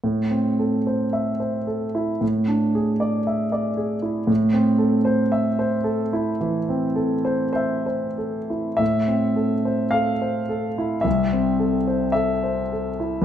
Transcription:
\new Staff \with { instrumentName = "Grand piano" } { \time 4/4 \key a \minor \tempo 4 = 55 << { r1 | r2. c''4 | e''4 f''4 e''4 e''4 | } \\ { a,16 c'16 a'16 c''16 e''16 c''16 a'16 e'16 a,16 d'16 gis'16 d''16 e''16 d''16 gis'16 e'16 | a,16 c'16 a'16 c''16 e''16 c''16 a'16 e'16 e16 c'16 a'16 c''16 e''16 c''16 a'16 e'16 | a,16 c'16 a'16 c''16 a'16 c''16 a'16 e'16 c,16 c'16 a'16 c''16 a'16 c''16 a'16 e'16 | } >> }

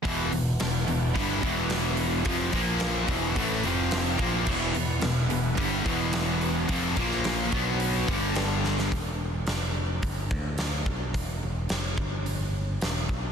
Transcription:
<<
  \new Staff \with { instrumentName = "Analog synth pad" } { \time 4/4 \key e \minor \tempo 4 = 108 <e' b' fis''>1~ | <e' b' fis''>8 <ais eis' c''>4 <e' b' fis''>4 <f' c'' g''>4 <e' b' fis''>8~ | <e' b' fis''>1~ | <e' b' fis''>8 <ais eis' c''>4 <b fis' b'>4 <g d' a'>4. |
r1 | r1 | }
  \new Staff \with { instrumentName = "Distorted electric guitar" } { \clef bass \time 4/4 \key e \minor <e, b, e>8 <e, b,>8 <e, b,>8 <e, b,>8 <g, d g>8 <e, b, e>4. | <f, c f>8 <ais, eis ais>4 <e, b, e>8 <a, e a>8 <f, c f>4 <ais, f ais>8 | <e, b, e>8 <e, b,>8 <e, b,>8 <e, b,>8 <g, d g>8 <e, b, e>4. | <f, c f>8 <ais, eis ais>4 <b, fis b>4 <g, d g>4. |
r1 | r1 | }
  \new Staff \with { instrumentName = "Distorted electric guitar" } { \clef bass \time 4/4 \key e \minor <e, b, e>8 <e, b,>8 <e, b,>8 <e, b,>8 <g, d g>8 <e, b, e>4. | <f, c f>8 <ais, eis ais>4 <e, b, e>8 <a, e a>8 <f, c f>4 <ais, f ais>8 | <e, b, e>8 <e, b,>8 <e, b,>8 <e, b,>8 <g, d g>8 <e, b, e>4. | <f, c f>8 <ais, eis ais>4 <b, fis b>4 <g, d g>4. |
r1 | r1 | }
  \new Staff \with { instrumentName = "Overdriven electric guitar" } { \clef bass \time 4/4 \key e \minor <e, b, e>8 <e, b,>8 <e, b,>8 <e, b,>8 <g, d g>8 <e, b, e>4. | <f, c f>8 <ais, eis ais>4 <e, b, e>8 <a, e a>8 <f, c f>4 <ais, f ais>8 | <e, b, e>8 <e, b,>8 <e, b,>8 <e, b,>8 <g, d g>8 <e, b, e>4. | <f, c f>8 <ais, eis ais>4 <b, fis b>4 <g, d g>4. |
r1 | r1 | }
  \new Staff \with { instrumentName = "Picked electric bass" } { \clef bass \time 4/4 \key e \minor e,,8 e,,8 e,,8 e,,8 g,,8 e,,4. | r8 ais,,4 e,,8 a,,8 f,,4 ais,,8 | e,,8 e,,8 e,,8 e,,8 g,,8 e,,4. | f,,8 ais,,4 b,,4 g,,4. |
e,,4 f,,4 g,,8 d,4 b,,8 | e,,8 e,,8 f,,8 g,,4. e,,8 b,,8 | }
  \new DrumStaff \with { instrumentName = "Drums" } \drummode { \time 4/4 <hho bd>8 hho8 <hho sn>8 hho8 <hho bd>8 <hho bd>8 <hho sn>8 hho8 | <hho bd>8 <hho bd>8 <hho sn>8 <hho bd>8 <hho bd>8 hho8 <hho sn>8 <hho bd>8 | <cymc bd>8 hho8 <hho sn>8 hho8 <hho bd>8 <hho bd>8 <hho sn>8 hho8 | <hho bd>8 <hho bd>16 sn16 <hho sn>8 <hho bd>8 hho8 <hho bd>8 <hho sn>8 sn16 sn16 |
<hho bd>4 <hho sn>4 <hho bd>8 bd8 <hho sn>8 bd8 | <hho bd>4 <hho sn>8 bd8 hho4 <hho sn>8 bd8 | }
>>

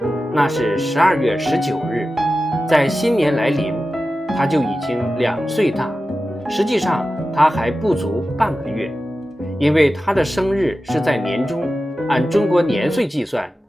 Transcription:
<<
  \new Staff \with { instrumentName = "Grand piano" } { \time 3/4 \key b \major \tempo 4 = 83 << { gis'8 ais'16 b'8. cis''16 dis''16 fis''4 | gis''8 fis''16 e''16 dis''8 cis''8 dis''8 e''8 | gis''8 fis''16 e''16 dis''8 cis''8 dis''8 dis''8 | gis''8 fis''16 e''16 dis''8 cis''8 ais'8 b'16 cis''16 |
cis''4 b'4 r4 | fis''8 e''16 dis''16 cis''8 b'8 cis''8 b'16 ais'16 | } \\ { dis'2. | dis'2 cis'4 | cis'2 cis'4 | b4 cis'4 cis'4 |
r2. | r2. | } >> }
  \new Staff \with { instrumentName = "Grand piano" } { \clef bass \time 3/4 \key b \major b,8 dis8 cis8 dis8 cis8 e8 | dis8 e8 fis8 dis8 e8 e'8 | fis8 cis8 ais,8 dis8 g8 g,8 | gis8 fis8 e8 e,8 fis,8 cis,8 |
<b, b dis'>4 fis,4 b,,4 | b,4 cis8 dis16 e16 dis8 fis8 | }
>>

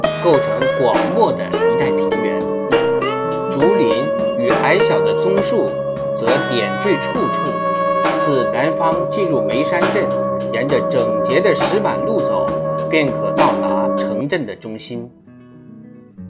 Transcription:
<<
  \new Staff \with { instrumentName = "Harmonica" } { \time 12/8 \key ees \mixolydian \tempo 4. = 67 r1. | r1 r8 ges'4 bes'8 | des''8 des''2 r2. r8 | r1. | }
  \new Staff \with { instrumentName = "Electric slide guitar" } { \time 12/8 \key ees \mixolydian ees''8 des''8 des''4. bes'4 a'4 bes'8 a'4 | bes'8 des''4 a'8 bes'4 des''2 r4 | r1. | r1. | }
  \new Staff \with { instrumentName = "Tonewheel organ" } { \time 12/8 \key ees \mixolydian <aes fes' d''>8 <g ees' des''>1~ <g ees' des''>4. | <g ees' des''>1. | <aes fes' d''>8 <g ees' des''>1~ <g ees' des''>4. | <g ees' des''>1. | }
  \new Staff \with { instrumentName = "Fingered electric bass" } { \clef bass \time 12/8 \key ees \mixolydian ees,4. f,4. g,4. c4. | bes,4. ees,4. des,4. c,4. | bes,,4. aes,,4. g,,4. c,4. | bes,,4. des,4. ees,4. g,4. | }
  \new DrumStaff \with { instrumentName = "Drums" } \drummode { \time 12/8 <cymc bd>8 hh8 hh8 <hh sn>8 hh8 <hh sn>8 <hh bd sn>8 hh8 <hh bd>8 <hh sn>8 hh8 hh8 | <hh bd>8 hh8 <hh bd>8 <hh sn>8 hh8 hh8 <hh bd>8 hh8 <hh bd>8 <hh sn>8 hh8 hh8 | <hh bd>8 hh8 hh8 <hh sn>8 hh8 hh8 <hh bd>8 hh8 <hh bd>8 <hh sn>8 hh8 hh8 | <hh bd>8 hh8 <hh bd>8 <hh sn>8 hh8 hh8 <hh bd>8 hh8 <hh bd>8 <hh sn>8 hh8 hh8 | }
>>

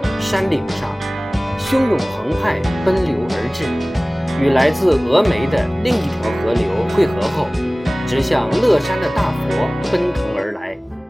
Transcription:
<<
  \new Staff \with { instrumentName = "Tonewheel organ" } { \time 4/4 \key e \major \tempo 4 = 92 <d' g' a' b'>1 | <e' fis' gis' b'>1 | <fis' gis' b' e''>1 | <dis' fis' b' cis''>1 | }
  \new Staff \with { instrumentName = "Steel-string acoustic guitar" } { \time 4/4 \key e \major <g a d' g' b'>4 <a d' g' b'>4 <g a d' g' b'>4 <a d' g' b'>8 <d' g' b'>8 | <e fis b fis' gis'>4 <fis b fis' gis'>8 <b fis' gis'>8 <e fis b fis' gis'>4 <fis b fis' gis'>8 <b fis' gis'>8 | <e fis b fis' gis'>4 <fis b fis' gis'>4 <e fis b fis' gis'>4 <fis b fis' gis'>8 <b fis' gis'>8 | <b, dis fis cis' dis' b'>4 <fis cis' dis' b'>8 <fis cis' dis' b'>8 <b, dis fis cis' dis' b'>4 <fis cis' dis' b'>8 <fis cis' dis' b'>8 | }
  \new Staff \with { instrumentName = "Clean electric guitar" } { \clef bass \time 4/4 \key e \major <g b d'>8 <g d'>8 <g d'>8 <g b d'>8 r8 <g b d'>8 <g d'>8 <g d'>8 | <e, e gis>8 e,8 <e, e>8 <e, e gis>8 r8 <e, e gis>8 r8 <e, e>8 | <e, e gis>8 r8 <e, e>8 <e, e gis>8 e,8 <e, e gis>8 <e, e>8 <e, e>8 | <b dis' fis'>8 <b dis'>8 <b dis'>8 <b dis' fis'>8 <b dis'>8 <b dis' fis'>8 <b dis'>8 <b dis'>8 | }
  \new Staff \with { instrumentName = "Fingered electric bass" } { \clef bass \time 4/4 \key e \major g,,4 g,,4 g,,4. fis,16 e,16 | e,,4 e,,4 e,,2 | e,,4 e,,4 e,,2 | b,,4 b,,4 b,,2 | }
  \new DrumStaff \with { instrumentName = "Drums" } \drummode { \time 4/4 <hh bd>8 hh8 <hh sn>8 hh8 <hh bd>8 hh8 <hh sn>8 <hh bd>8 | <hh bd>8 <hh bd>8 <hh sn>8 hh16 sn16 <hh bd>8 hh8 <hh sn>8 <hh bd>8 | <hh bd>8 <hh bd>8 <hh sn>16 sn16 hh8 <hh bd>8 hh8 <hh sn>8 <hh bd>8 | <hh bd>8 <hh bd>8 <hh sn>16 sn16 hh16 sn16 <hh bd>8 hh8 <hh sn>8 <hh bd>8 | }
>>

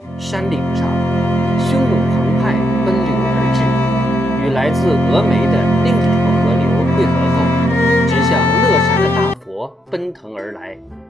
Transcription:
<<
  \new Staff \with { instrumentName = "Cello" } { \time 6/8 \key f \major \tempo 4. = 52 f'2. | e'2. | f'2. | e'4 bes'8 a'4 g'8 | }
  \new Staff \with { instrumentName = "Cello" } { \time 6/8 \key f \major a2.~ | a2. | a2. | bes2~ bes8. r16 | }
  \new Staff \with { instrumentName = "Cello" } { \clef bass \time 6/8 \key f \major c2.~ | c2. | c2.~ | c2~ c8. r16 | }
  \new Staff \with { instrumentName = "Cello" } { \clef bass \time 6/8 \key f \major f,2. | c,2. | f,2.~ | f,2~ f,8. r16 | }
>>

